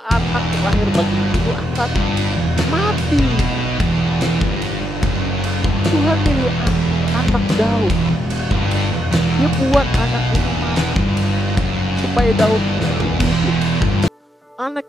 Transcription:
0.11 E1 E2, kick, ride
0.53 ride
0.71 G1 G2, kick
0.94 snare, ride
1.33 E1 E2, kick, ride
1.54 E1 E2
1.75 ride
1.94 G1 G2, kick
2.17 ride
2.36 E1 E2
2.56 E1 E2, snare, ride
2.97 E1 E2, ride
3.17 B1 B2, kick
3.39 kick, ride
3.79 E1 E2, kick, ride
4.21 snare, ride
4.40 G1 G2, kick
4.62 ride
5.02 F#1 F#2, kick, ride
5.44 ride
5.64 G1 G2, kick
5.84 snare, ride
6.26 E1 E2, kick, ride
6.66 E1 E2, kick, crash
7.08 ride
7.27 G1 G2, kick
7.49 snare, ride
7.89 E1 E2, kick, ride
8.10 E1 E2
8.30 ride
8.50 G1 G2, kick
8.71 ride
8.91 E1 E2
9.11 E1 E2, snare, ride
9.51 E1 E2, ride
9.72 B1 B2, kick
9.94 kick, ride
10.33 E1 E2, kick, ride
10.76 snare, ride
10.94 G1 G2, kick
11.17 ride
11.56 F#1 F#2, kick, ride
11.98 ride
12.17 G1 G2, kick
12.39 snare, ride
12.79 E1 E2, snare
13.00 floor tom
13.19 E1 E2, kick, ride, crash
13.61 ride
13.80 G1 G2, kick
14.02 snare, ride

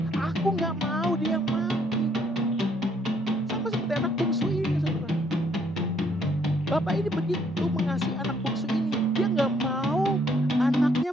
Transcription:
Already playing: G2 E3
0.14 G2 E3
0.35 G2 F3
0.58 G2 F3
0.81 C3 G3
1.04 C3 G3
1.25 C3 A3
1.48 C3 A3
1.70 C3 A3
1.92 C3 A3
2.15 C3 A#3
2.37 C3 A#3
2.60 C3 G3
2.83 C3 G3
3.06 C3 A3
3.27 C3 A3
3.50 C3 A3
3.74 C3 A3
3.96 C3 A#3
4.18 C3 A#3
4.41 G2 D3
4.64 G2 D3
4.87 G2 E3
5.09 G2 E3
5.32 G2 E3
5.54 G2 E3
5.77 G2 F3
5.99 G2 F3
6.22 G2 D3
6.44 G2 D3
6.67 G2 E3
6.90 G2 E3
7.12 G2 E3
7.34 G2 E3
7.57 G2 F3
7.79 G2 F3
8.02 C3 G3
8.24 C3 G3
8.46 C3 A3
8.69 C3 A3
8.92 C3 A3
9.16 C3 A3
9.39 C3 A#3
9.60 C3 A#3
9.84 D3 A3
10.06 D3 A3
10.27 D3 B3
10.50 D3 B3
10.74 D3 B3
10.95 D3 B3

